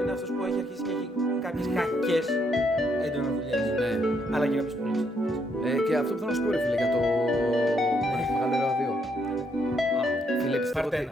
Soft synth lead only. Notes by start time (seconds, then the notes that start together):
Already playing: B4
1.78 A4
2.03 B4
2.28 D5
2.53 E5
2.78 D5
3.53 C#5
3.78 B4
4.03 A4
5.78 A4
6.28 B4
6.53 D5
6.78 E5
7.03 E5
7.28 D5
7.53 D5
7.78 F#5
8.03 G5
8.53 G5
9.78 E5
10.03 D5
10.28 C#5
10.53 B4